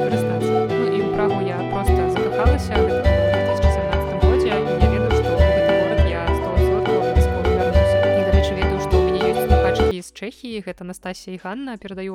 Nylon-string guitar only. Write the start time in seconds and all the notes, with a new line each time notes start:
Already playing: A3 D4 F#4
0.11 A2
0.40 A3 D4 F#4
0.69 E3
0.99 B3 E4 G4
1.29 B2
1.57 B3 E4 G4
1.87 B2
2.17 B3 D#4 F#4
2.46 F#2
2.74 B3 D#4 F#4
3.04 G2
3.33 B3 D4 G4
3.62 D3
3.92 B3 D4 G4
4.22 D3
4.51 A3 D4 F#4
4.80 A2
5.10 A3 D4 F#4
5.40 E3
5.69 B3 E4 G4
5.98 B2
6.28 B3 E4 G4
6.57 B2
6.86 B3 D#4 F#4
7.16 F#2
7.45 B3 D#4 F#4
7.74 G2
8.03 B3 D4 G4
8.33 D3
8.62 B3 D4 G4
8.92 D3
9.20 A3 D4 F#4
9.50 A2
9.79 A3 D4 F#4